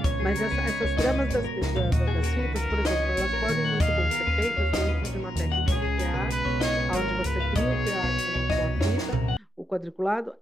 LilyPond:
<<
  \new Staff \with { instrumentName = "Clean electric guitar" } { \time 6/8 \key cis \mixolydian \tempo 4. = 64 cis''16 gis'16 ais'16 b'8 cis''16 dis''16 b'16 cis''16 ais'8 eis''16 | dis''16 gis'16 ais'16 b'8 cis''16 dis''16 b'16 cis''16 ais'8 fis''16 | dis''16 gis'16 ais'16 b'8 cis''16 dis''16 b'16 cis''16 ais'8 fis''16 | cis''16 gis'16 ais'16 b'8 cis''16 dis''16 b'16 cis''16 ais'8 eis''16 |
dis''16 gis'16 ais'16 b'8 cis''16 dis''16 b'16 cis''16 ais'8 fis''16 | }
  \new Staff \with { instrumentName = "Trumpet" } { \time 6/8 \key cis \mixolydian cis''2~ cis''8 r8 | fis'4 ais'8 cis''4. | eis''2 r4 | gis'4 b'8 cis''8 ais'8 b'8 |
cis''2~ cis''8 r8 | }
  \new Staff \with { instrumentName = "Clean electric guitar" } { \time 6/8 \key cis \mixolydian << { b8 b8 dis'16 eis'4.~ eis'16 | r8 cis'8 fis'8 cis'8 fis'4 | r8 b16 cis'16 dis'16 eis'16 cis'8 dis'16 eis'8. | r8 b8 dis'16 eis'16 b8 eis'4 |
r8 dis'8 fis'8 dis'8 dis'16 fis'8. | } \\ { cis4 gis4 b,8 cis8 | dis4 fis4 ais,4 | dis4 fis4 ais,4 | cis4 gis4 gis,4 |
b,4 fis4 fis,4 | } >> }
  \new Staff \with { instrumentName = "Fingered electric bass" } { \clef bass \time 6/8 \key cis \mixolydian cis,8 r16 cis,16 r16 cis,8. gis,,16 r16 cis,8 | dis,8. cis,8 cis,8. ais,,8 dis8 | dis,8 r16 dis,16 r16 dis,8. ais,,16 r16 dis,8 | cis,8. b,,8 b,,8. gis,,8 cis,8 |
b,,8 r16 b,,16 r16 b,,8. fis,16 r16 c,8 | }
  \new DrumStaff \with { instrumentName = "Drums" } \drummode { \time 6/8 <hh bd>8 hh8 hh8 <hh bd sn>8 hh8 sn16 tomfh16 | <hh bd>8 hh8 hh8 <hh sn>8 hh8 hh8 | <hh bd>8 hh8 hh8 <hh bd sn>8 hh8 hh8 | <hh bd>8 hh8 hh8 <hh sn>8 hh8 hh8 |
<hh bd>8 hh8 hh8 <bd sn>8 sn16 sn16 tomfh8 | }
>>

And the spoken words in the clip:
Mas essa, essas tramas das, da, das fitas, por exemplo, elas podem muito bem ser feitas dentro de uma técnica de tear, onde você cria o tear com a, com a fita, o quadriculado.